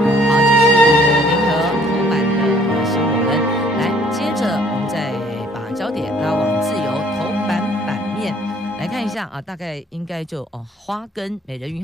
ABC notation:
X:1
M:3/4
L:1/16
Q:1/4=56
K:Ab
V:1 name="Violin"
b8 B4 | B4 A6 z2 | a12 |]
V:2 name="Grand piano"
D,, A B A =D,, A =B A E,, G _B G | A,, A c A G A c E A B A C | [A,,A,CEAe]12 |]
V:3 name="Cello"
B8 B,4 | B,4 A,6 z2 | A,12 |]
V:4 name="Viola" clef=bass
A,4 F,4 G,4 | C8- C3 z | C12 |]